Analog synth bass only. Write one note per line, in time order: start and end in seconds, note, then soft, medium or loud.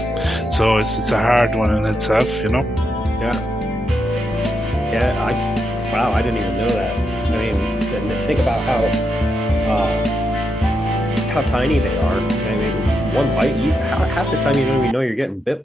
0.00 0.22 A1 medium
0.24 0.51 E2 medium
0.53 1.61 A1 loud
1.65 2.45 A1 medium
2.49 3.02 B1 medium
3.05 3.58 A1 loud
3.61 3.87 G1 medium
3.89 4.29 A1 medium
4.31 4.71 A1 medium
4.73 5.00 D2 medium
5.01 6.09 A1 loud
6.13 6.93 A1 medium
6.97 7.51 B1 loud
7.53 8.07 A1 loud
8.08 8.35 G1 medium
8.37 8.77 A1 loud
8.79 9.19 A1 loud
9.21 9.48 A2 medium
9.49 10.57 A1 loud
10.61 11.42 A1 loud
11.46 11.99 A1 loud
12.02 12.32 A1 loud
12.30 12.57 B1 loud
12.58 12.85 G1 medium
12.86 13.26 A1 loud
13.28 13.68 A1 loud
13.70 13.97 E2 loud
13.98 14.91 A1 loud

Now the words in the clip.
so it's it's a hard one in itself, you know. Yeah. Yeah, I wow, I didn't even know that. I mean, and think about how uh how tiny they are. I mean, one bite, you, half the time you don't even know you're getting bit